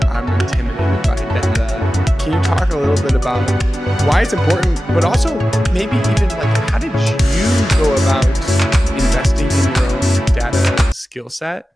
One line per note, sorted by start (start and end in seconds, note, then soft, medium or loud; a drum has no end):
0.00 0.18 F#1 loud
0.00 5.11 C#3 medium
0.00 3.05 E3 medium
0.00 0.22 A3 medium
0.00 3.05 A3 medium
0.00 1.02 C#4 medium
0.00 0.22 E4 medium
0.00 0.22 F#4 medium
0.00 3.05 F#4 medium
0.00 0.22 C#5 medium
0.00 0.13 E5 loud
0.00 kick medium
0.15 0.26 C#5 medium
0.27 0.44 F#2 loud
0.27 0.39 A4 medium
0.40 0.52 F#4 medium
0.40 finger snap medium
0.53 0.70 F#1 loud
0.53 0.64 E4 medium
0.53 finger snap loud
0.53 kick loud
0.66 0.77 C#4 medium
0.79 0.95 F#2 loud
0.79 1.00 A3 medium
0.79 0.90 A3 medium
0.79 1.00 E4 medium
0.79 1.00 F#4 medium
0.79 1.00 B4 medium
0.92 1.03 F#3 medium
1.04 1.21 F#1 loud
1.04 1.36 A3 medium
1.04 5.11 B3 medium
1.04 1.36 E4 medium
1.04 1.36 F#4 medium
1.04 1.36 C#5 medium
1.04 1.16 E5 loud
1.04 kick loud
1.04 closed hi-hat medium
1.17 1.29 C#5 medium
1.17 closed hi-hat medium
1.30 1.38 F#2 loud
1.30 1.41 A4 medium
1.43 1.51 F#2 loud
1.43 2.27 A3 medium
1.43 2.27 E4 medium
1.43 1.54 F#4 medium
1.43 2.27 F#4 medium
1.43 2.27 C#5 medium
1.43 closed hi-hat soft
1.55 1.72 F#1 loud
1.55 1.67 E4 medium
1.55 finger snap loud
1.55 kick loud
1.55 closed hi-hat medium
1.69 1.80 C#4 medium
1.69 closed hi-hat medium
1.81 1.90 F#2 loud
1.81 1.93 A3 medium
1.94 2.02 F#2 medium
1.94 2.06 F#3 medium
1.94 closed hi-hat soft
2.07 2.24 F#1 loud
2.07 2.19 E5 loud
2.07 kick loud
2.07 closed hi-hat medium
2.20 2.31 C#5 medium
2.20 closed hi-hat medium
2.32 2.60 F#2 loud
2.32 2.44 A4 medium
2.45 2.57 F#4 medium
2.45 finger snap medium
2.45 closed hi-hat medium
2.58 2.75 F#1 medium
2.58 2.70 E4 medium
2.58 finger snap loud
2.58 kick loud
2.58 closed hi-hat medium
2.71 2.83 C#4 medium
2.71 closed hi-hat medium
2.84 3.00 F#2 loud
2.84 3.05 A3 medium
2.84 2.95 A3 medium
2.84 3.05 E4 medium
2.84 3.05 F#4 medium
2.84 3.05 C#5 medium
2.97 3.08 F#3 medium
2.97 closed hi-hat medium
3.09 3.26 G1 loud
3.09 5.13 D3 medium
3.09 5.13 G3 medium
3.09 3.41 B3 medium
3.09 3.41 F#4 medium
3.09 3.41 G4 medium
3.09 3.41 D5 loud
3.09 3.21 F#5 loud
3.09 5.13 F#5 medium
3.09 kick loud
3.09 closed hi-hat medium
3.22 3.34 D5 medium
3.22 closed hi-hat medium
3.35 3.43 G2 medium
3.35 3.47 B4 medium
3.48 3.56 G2 medium
3.48 4.32 B3 medium
3.48 4.32 F#4 medium
3.48 3.59 G4 medium
3.48 4.32 G4 medium
3.48 4.32 D5 medium
3.48 closed hi-hat soft
3.60 3.77 G1 loud
3.60 3.72 F#4 medium
3.60 finger snap loud
3.60 kick loud
3.60 closed hi-hat medium
3.74 3.85 D4 medium
3.74 closed hi-hat medium
3.86 3.95 G2 medium
3.86 3.98 B3 medium
3.99 4.08 G2 loud
3.99 4.11 G3 medium
3.99 closed hi-hat soft
4.12 4.29 G1 loud
4.12 4.24 F#5 loud
4.12 kick loud
4.12 closed hi-hat medium
4.25 4.36 D5 medium
4.25 closed hi-hat medium
4.38 4.54 G2 loud
4.38 4.49 B4 medium
4.50 4.62 G4 medium
4.50 finger snap medium
4.50 closed hi-hat medium
4.63 4.80 G1 loud
4.63 4.75 F#4 medium
4.63 finger snap loud
4.63 kick loud
4.63 closed hi-hat medium
4.76 4.88 D4 medium
4.76 closed hi-hat medium
4.89 5.06 G2 loud
4.89 5.10 B3 medium
4.89 5.00 B3 medium
4.89 5.10 F#4 medium
4.89 5.10 G4 medium
4.89 5.10 D5 medium
5.02 5.13 G3 medium
5.02 closed hi-hat medium
5.14 5.31 A1 loud
5.14 7.18 C#3 medium
5.14 7.18 E3 medium
5.14 5.46 A3 medium
5.14 7.18 A3 medium
5.14 5.46 E4 medium
5.14 7.18 E4 medium
5.14 5.46 G#4 medium
5.14 7.18 G#4 medium
5.14 5.46 C#5 loud
5.14 5.26 G#5 loud
5.14 kick loud
5.14 closed hi-hat medium
5.27 5.39 E5 medium
5.27 closed hi-hat medium
5.40 5.49 A2 medium
5.40 5.52 C#5 medium
5.53 5.61 A2 medium
5.53 6.37 A3 medium
5.53 6.37 E4 medium
5.53 6.37 G#4 medium
5.53 5.65 A4 medium
5.53 6.38 C#5 loud
5.53 closed hi-hat medium
5.65 5.82 A1 loud
5.65 5.77 G#4 medium
5.65 finger snap loud
5.65 kick loud
5.65 closed hi-hat medium
5.79 5.90 E4 medium
5.79 closed hi-hat medium
5.91 6.00 A2 loud
5.91 6.03 C#4 medium
6.04 6.13 A2 loud
6.04 6.16 A3 medium
6.04 closed hi-hat soft
6.17 6.34 A1 loud
6.17 6.29 G#5 loud
6.17 kick loud
6.17 closed hi-hat medium
6.30 6.41 E5 medium
6.30 closed hi-hat medium
6.43 6.60 A2 loud
6.43 6.54 C#5 medium
6.55 6.67 A4 medium
6.55 finger snap medium
6.55 closed hi-hat medium
6.68 6.85 A1 loud
6.68 6.80 G#4 medium
6.68 finger snap loud
6.68 kick loud
6.68 closed hi-hat medium
6.81 6.93 E4 medium
6.81 closed hi-hat medium
6.94 7.11 A2 loud
6.94 7.15 A3 medium
6.94 7.06 C#4 medium
6.94 7.15 E4 medium
6.94 7.15 G#4 medium
6.94 7.15 C#5 medium
7.07 7.18 A3 medium
7.07 closed hi-hat medium
7.19 7.28 F#1 loud
7.19 10.92 C#3 medium
7.19 10.92 E3 medium
7.19 7.62 A3 medium
7.19 10.92 A3 medium
7.19 7.62 C#4 medium
7.19 10.92 E4 medium
7.19 7.62 E4 medium
7.19 7.62 F#4 medium
7.19 7.62 C#5 loud
7.19 kick loud
7.19 closed hi-hat medium
7.19 crash loud
7.19 downlifter medium
7.32 7.41 F#1 loud
7.32 closed hi-hat medium
7.45 7.62 F#2 loud
7.45 open hi-hat medium
7.58 closed hi-hat soft
7.71 7.88 F#1 loud
7.71 8.34 A3 medium
7.71 8.34 C#4 medium
7.71 8.34 E4 medium
7.71 8.34 F#4 medium
7.71 8.34 C#5 medium
7.71 kick loud
7.71 clap loud
7.71 closed hi-hat medium
7.71 tambourine loud
7.84 closed hi-hat medium
7.97 8.13 F#2 loud
7.97 open hi-hat medium
8.10 closed hi-hat soft
8.22 8.39 F#1 loud
8.22 kick loud
8.22 closed hi-hat medium
8.35 closed hi-hat medium
8.48 8.65 F#2 loud
8.48 9.11 A3 medium
8.48 9.11 C#4 medium
8.48 9.11 E4 medium
8.48 9.11 F#4 medium
8.48 9.11 C#5 medium
8.48 open hi-hat medium
8.61 clap medium
8.73 8.90 C#2 loud
8.73 kick loud
8.73 clap loud
8.73 closed hi-hat medium
8.73 tambourine medium
8.86 closed hi-hat medium
8.99 9.16 E1 medium
8.99 open hi-hat medium
9.12 closed hi-hat medium
9.25 9.33 F#1 loud
9.25 9.67 A3 medium
9.25 9.67 C#4 medium
9.25 9.67 E4 medium
9.25 9.67 F#4 medium
9.25 9.67 C#5 loud
9.25 kick loud
9.25 closed hi-hat medium
9.38 9.46 F#1 loud
9.38 closed hi-hat medium
9.50 9.67 F#2 medium
9.50 open hi-hat medium
9.63 closed hi-hat medium
9.76 9.93 F#1 loud
9.76 10.39 A3 medium
9.76 10.39 C#4 medium
9.76 10.39 E4 medium
9.76 10.39 F#4 medium
9.76 10.39 C#5 medium
9.76 kick loud
9.76 clap loud
9.76 closed hi-hat medium
9.76 tambourine loud
9.89 closed hi-hat medium
10.02 10.18 F#2 loud
10.02 open hi-hat medium
10.15 closed hi-hat soft
10.27 10.44 F#1 loud
10.27 kick loud
10.27 closed hi-hat medium
10.40 closed hi-hat medium
10.53 10.70 F#2 loud
10.53 10.92 A3 medium
10.53 10.92 C#4 medium
10.53 10.92 E4 medium
10.53 10.92 F#4 medium
10.53 10.92 C#5 medium
10.53 open hi-hat medium
10.66 clap medium
10.66 closed hi-hat medium
10.79 10.92 C#2 medium
10.79 kick loud
10.79 clap loud
10.79 closed hi-hat medium
10.79 tambourine medium